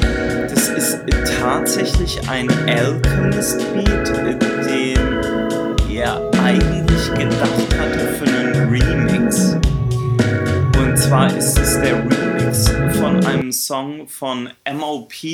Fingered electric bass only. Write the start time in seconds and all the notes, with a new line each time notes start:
2.50 D#3
2.78 B2
3.04 C#3
6.34 F#3
6.62 D#3
6.89 E3
8.54 C#3
8.68 A#2
8.82 B2
8.95 D#3
9.09 F#3
9.19 A#3
9.28 G#3
9.37 F#3
9.51 E3
9.64 C#3
9.79 A#2
9.92 B2
10.07 A#2
10.19 G#2
10.35 G2
10.49 F#2
10.63 B2
10.75 D#3
10.90 C3
11.04 C#3
11.18 F#3
12.40 B2
12.55 G#2
12.67 A2
12.77 C#3
12.87 E3
12.95 G#3
13.09 F#3
13.23 E3
13.36 D#3